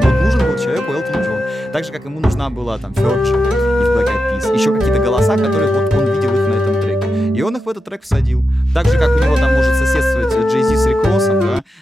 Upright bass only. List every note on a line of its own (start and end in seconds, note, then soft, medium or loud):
0.03 0.38 C2 loud
2.24 2.93 A1 medium
2.97 4.40 C2 medium
4.80 4.98 C2 medium
5.17 5.87 G2 medium
5.91 7.34 G2 medium
8.11 8.81 C2 medium
8.85 10.28 C2 loud
10.68 10.85 C2 medium
11.04 11.59 G2 medium